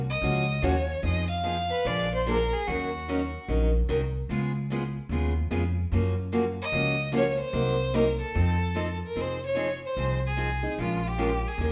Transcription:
0.00 0.16 C2 medium
0.10 0.66 D#5 medium
0.22 0.57 C#2 medium
0.22 0.44 C#3 medium
0.22 0.44 F3 medium
0.22 0.44 A#3 medium
0.22 0.44 C#4 medium
0.22 0.44 F#4 medium
0.62 0.97 D#2 medium
0.62 0.74 C#3 medium
0.62 0.74 F3 medium
0.62 0.74 A#3 medium
0.62 0.74 C#4 medium
0.62 0.75 F#4 loud
0.62 1.04 C#5 medium
1.02 1.69 F2 medium
1.02 1.24 F3 medium
1.02 1.25 B3 medium
1.02 1.25 D#4 medium
1.02 1.25 G#4 medium
1.02 1.28 D#5 medium
1.30 2.07 F5 medium
1.44 1.55 F3 medium
1.44 1.56 B3 medium
1.44 1.56 D#4 medium
1.44 1.56 G#4 medium
1.70 1.88 B4 medium
1.85 2.50 A#1 medium
1.85 2.06 D3 medium
1.85 2.06 F3 medium
1.85 2.07 A#3 medium
1.85 2.07 D4 medium
1.85 2.07 G#4 medium
1.85 2.13 D5 loud
2.14 2.26 C5 medium
2.26 2.37 D3 medium
2.26 2.38 F3 medium
2.26 2.38 A#3 medium
2.26 2.38 D4 medium
2.26 2.38 G#4 loud
2.26 2.54 A#4 medium
2.53 2.69 G#4 medium
2.67 3.33 D#2 medium
2.67 2.89 D#3 medium
2.67 2.89 F#3 medium
2.67 2.89 C#4 medium
2.67 2.89 D#4 medium
2.67 3.48 F#4 medium
2.67 2.89 A#4 medium
3.08 3.19 D#3 medium
3.08 3.19 F#3 medium
3.08 3.20 C#4 medium
3.08 3.20 D#4 medium
3.08 3.20 A#4 medium
3.48 3.83 A#1 medium
3.48 3.69 D#3 medium
3.48 3.69 F#3 medium
3.48 3.70 C#4 medium
3.48 3.70 D#4 medium
3.48 3.70 A#4 medium
3.89 4.24 C2 medium
3.89 4.00 D#3 medium
3.89 4.00 F#3 medium
3.89 4.00 C#4 medium
3.89 4.01 D#4 medium
3.89 4.01 A#4 medium
4.29 4.94 C#2 medium
4.29 4.51 C#3 medium
4.29 4.51 G#3 medium
4.29 4.51 B3 medium
4.29 4.51 F4 medium
4.29 4.51 G#4 medium
4.70 4.81 C#3 medium
4.70 4.82 G#3 medium
4.70 4.82 B3 medium
4.70 4.82 F4 medium
4.70 4.82 G#4 medium
5.09 5.44 D#2 medium
5.09 5.32 C#3 medium
5.09 5.32 G#3 medium
5.09 5.33 B3 medium
5.09 5.32 F4 medium
5.09 5.33 G#4 medium
5.51 5.85 F2 medium
5.51 5.62 C#3 medium
5.51 5.62 G#3 medium
5.51 5.62 B3 medium
5.51 5.63 F4 loud
5.51 5.63 G#4 medium
5.92 6.57 F#2 medium
5.92 6.13 C#3 medium
5.92 6.13 F3 medium
5.92 6.14 A#3 medium
5.92 6.14 C#4 medium
5.92 6.14 F#4 medium
6.32 6.43 C#3 medium
6.32 6.44 F3 medium
6.32 6.44 A#3 medium
6.32 6.44 C#4 medium
6.32 6.44 F#4 medium
6.62 7.12 D#5 loud
6.72 7.37 C#2 medium
6.72 6.94 C#3 medium
6.72 6.94 F3 medium
6.72 6.94 A#3 medium
6.72 6.94 C#4 medium
6.72 6.94 F#4 medium
7.12 7.24 C#3 medium
7.12 7.24 F3 medium
7.12 7.24 A#3 loud
7.12 7.25 C#4 medium
7.12 7.25 F#4 medium
7.17 7.39 C#5 medium
7.40 7.97 C5 loud
7.52 8.19 C2 medium
7.52 7.74 C3 medium
7.52 7.74 F#3 medium
7.52 7.75 A#3 medium
7.52 7.75 D#4 medium
7.52 7.75 A#4 medium
7.93 8.05 C3 medium
7.93 8.05 F#3 medium
7.93 8.06 A#3 medium
7.93 8.06 D#4 medium
7.93 8.06 A#4 medium
7.93 8.20 A#4 medium
8.20 8.97 A4 medium
8.35 9.00 F2 medium
8.35 8.56 F3 medium
8.35 8.56 C4 medium
8.35 8.56 D#4 medium
8.35 8.57 A4 medium
8.75 8.86 F3 medium
8.75 8.87 C4 medium
8.75 8.87 D#4 medium
8.75 8.87 A4 medium
9.07 9.22 A#4 medium
9.16 9.81 F1 medium
9.16 9.37 F3 medium
9.16 9.37 C4 medium
9.16 9.38 D#4 medium
9.16 9.38 G#4 medium
9.21 9.44 C5 medium
9.46 9.82 C#5 medium
9.55 9.67 F3 medium
9.55 9.68 C4 medium
9.55 9.68 D#4 medium
9.55 9.68 G#4 medium
9.86 10.22 C5 medium
9.97 10.62 C2 medium
9.97 10.18 F3 medium
9.97 10.19 C4 medium
9.97 10.19 D#4 medium
9.97 10.19 G#4 medium
10.27 10.77 G#4 medium
10.37 10.48 F3 medium
10.37 10.49 C4 medium
10.37 10.49 D#4 medium
10.37 10.49 G#4 medium
10.63 10.79 C4 soft
10.63 10.78 D#4 soft
10.63 10.78 G#4 medium
10.78 11.43 A#1 medium
10.78 11.00 F3 medium
10.78 11.00 G#3 medium
10.78 11.00 C#4 medium
10.78 11.00 F4 medium
10.78 11.09 F4 medium
10.78 11.00 A#4 medium
11.07 11.49 G4 medium
11.18 11.30 F3 medium
11.18 11.30 G#3 medium
11.18 11.30 C#4 medium
11.18 11.30 F4 medium
11.18 11.30 A#4 medium
11.48 11.65 G#4 medium
11.58 11.72 D#2 medium
11.58 11.72 D#3 soft
11.58 11.72 A#3 medium
11.58 11.72 C#4 medium
11.58 11.72 G4 medium
11.58 11.72 A#4 medium
11.64 11.72 A#4 medium

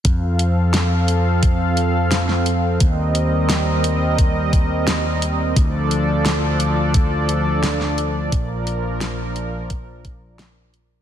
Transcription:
0.05 2.77 F2 medium
0.05 2.78 F3 medium
0.05 5.52 C4 medium
0.05 2.78 A4 medium
0.05 2.78 F5 medium
0.05 kick loud
0.05 closed hi-hat medium
0.39 closed hi-hat medium
0.74 snare loud
0.74 closed hi-hat loud
1.08 closed hi-hat medium
1.43 kick loud
1.43 closed hi-hat medium
1.77 closed hi-hat medium
2.12 snare loud
2.12 closed hi-hat medium
2.29 snare soft
2.46 closed hi-hat medium
2.80 5.53 D#2 medium
2.80 5.54 G3 medium
2.80 5.54 A#4 medium
2.80 5.54 D#5 medium
2.80 kick loud
2.80 closed hi-hat loud
3.15 closed hi-hat medium
3.49 snare loud
3.49 closed hi-hat loud
3.84 closed hi-hat medium
4.18 kick loud
4.18 closed hi-hat medium
4.53 kick loud
4.53 closed hi-hat medium
4.88 snare loud
4.88 closed hi-hat loud
5.22 closed hi-hat medium
5.56 8.29 D2 medium
5.56 8.30 F3 medium
5.56 11.02 D4 medium
5.56 8.30 A4 medium
5.56 11.02 D5 medium
5.56 kick loud
5.56 closed hi-hat medium
5.91 closed hi-hat medium
6.25 snare loud
6.25 closed hi-hat medium
6.60 closed hi-hat medium
6.94 kick loud
6.94 closed hi-hat medium
7.29 closed hi-hat medium
7.63 snare loud
7.63 closed hi-hat medium
7.81 snare soft
7.98 closed hi-hat medium
8.32 11.02 A#1 medium
8.32 11.02 F3 medium
8.32 11.02 A#4 medium
8.32 kick loud
8.32 closed hi-hat medium
8.67 closed hi-hat medium
9.01 snare loud
9.01 closed hi-hat medium
9.36 closed hi-hat medium
9.70 kick loud
9.70 closed hi-hat medium
10.05 kick loud
10.05 closed hi-hat medium
10.39 snare loud
10.39 closed hi-hat medium
10.74 closed hi-hat medium

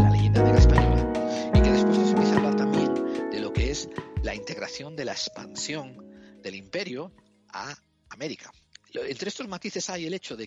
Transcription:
0.00 0.51 G#1 loud
0.00 0.33 G#5 medium
0.19 closed hi-hat soft
0.36 1.17 A#3 medium
0.36 1.17 B3 medium
0.36 1.18 D#4 medium
0.36 1.18 F#4 medium
0.36 0.73 F#5 medium
0.36 closed hi-hat medium
0.56 0.94 A#1 medium
0.56 kick medium
0.56 closed hi-hat soft
0.60 cross-stick soft
0.76 1.13 F#5 medium
0.76 cross-stick medium
0.76 closed hi-hat medium
0.98 closed hi-hat soft
1.15 1.52 D#5 medium
1.15 closed hi-hat medium
1.36 closed hi-hat soft
1.53 1.95 G#3 loud
1.53 1.95 A#3 loud
1.53 1.97 F#4 loud
1.53 1.96 D#5 medium
1.53 kick loud
1.53 closed hi-hat medium
1.57 1.97 E4 medium
1.77 closed hi-hat soft
1.94 2.37 F#4 medium
1.94 closed hi-hat medium
2.14 2.56 G#3 medium
2.14 2.57 A#3 medium
2.14 2.57 D#4 medium
2.14 2.58 G#4 medium
2.14 closed hi-hat soft
2.35 3.18 G#4 medium
2.35 cross-stick loud
2.35 closed hi-hat medium
2.72 4.03 B3 medium
2.72 4.03 C#4 medium
2.72 4.04 E4 medium
2.72 4.05 F#4 medium
2.72 closed hi-hat medium
2.77 cross-stick soft
2.96 closed hi-hat soft
3.15 3.97 A4 medium
3.15 closed hi-hat medium
3.38 closed hi-hat soft
3.55 kick medium
3.55 closed hi-hat medium
3.76 closed hi-hat soft
3.96 4.38 A4 medium
3.96 cross-stick loud
3.96 closed hi-hat medium
4.17 kick medium
4.17 closed hi-hat soft
4.35 5.17 B4 medium
4.35 closed hi-hat medium
4.57 closed hi-hat soft
4.76 closed hi-hat medium
4.98 closed hi-hat soft
5.15 5.97 D#5 medium
5.15 closed hi-hat medium
5.36 5.77 G#3 medium
5.36 5.78 C#4 medium
5.36 5.79 D#4 medium
5.36 5.79 F#4 medium
5.36 closed hi-hat soft
5.55 cross-stick loud
5.55 closed hi-hat medium
5.94 6.35 G#3 medium
5.94 6.36 C#4 medium
5.94 6.37 D#4 medium
5.94 6.37 C#5 medium
5.94 closed hi-hat medium
5.99 6.37 F#4 medium
6.17 closed hi-hat soft
6.35 7.52 B4 medium
6.35 closed hi-hat medium
6.59 closed hi-hat soft
6.72 7.55 G#3 medium
6.72 7.56 B3 medium
6.72 7.56 D#4 medium
6.72 7.57 F#4 medium
6.72 closed hi-hat medium
6.97 closed hi-hat soft
7.01 cross-stick soft
7.16 cross-stick loud
7.16 closed hi-hat medium
7.39 closed hi-hat soft
7.55 closed hi-hat medium
7.77 closed hi-hat soft

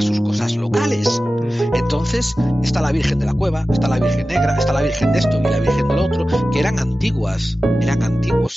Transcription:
0.00 0.36 G#2 loud
0.00 2.33 F3 medium
0.00 2.33 G#3 soft
0.00 2.34 D#4 medium
0.39 0.70 A#2 medium
0.72 1.03 G#2 medium
0.72 1.04 G#4 medium
1.06 1.68 A#2 medium
1.06 1.24 B4 loud
1.26 1.59 A#4 medium
1.59 1.71 G#4 medium
1.72 2.22 A#1 medium
1.72 3.33 B4 medium
2.25 2.30 A#1 soft
2.37 3.00 B1 loud
2.37 2.83 D3 medium
2.37 2.84 A3 soft
2.37 2.84 C#4 medium
3.04 3.35 C#2 medium
3.36 3.68 A1 medium
3.69 4.20 A#1 loud
3.69 4.97 D3 medium
3.69 4.97 G#3 medium
3.69 4.97 C4 medium
4.01 4.32 D5 loud
4.36 4.86 G#1 medium
4.36 4.58 F5 loud
4.58 4.80 C5 medium
4.80 5.02 D5 medium
4.89 4.94 G#1 soft
5.01 5.64 A1 loud
5.01 5.96 C#3 medium
5.01 5.96 G#3 soft
5.01 5.96 B3 medium
5.01 5.24 E5 loud
5.24 5.46 D#5 medium
5.45 5.68 C#5 medium
5.67 5.98 C#2 loud
5.67 5.90 B4 medium
5.90 6.12 C#5 medium
6.01 6.32 E2 medium
6.11 6.33 A4 medium
6.32 6.96 B1 loud
6.32 6.62 C#3 medium
6.32 6.62 G#3 medium
6.32 6.62 B3 medium
6.32 6.56 B4 loud
6.55 7.17 A4 medium
6.99 7.62 A1 medium
7.63 8.28 A#1 loud
7.63 8.47 E3 medium
7.63 8.47 G#3 soft
7.63 8.47 C#4 medium
7.63 8.32 C#5 medium
8.30 8.47 B1 loud
8.30 8.37 A#4 loud

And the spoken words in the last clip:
sus cosas locales. Mm. Entonces está la Virgen de la Cueva, está la Virgen Negra, está la Virgen de esto y la Virgen del otro, que eran antiguas, eran antiguos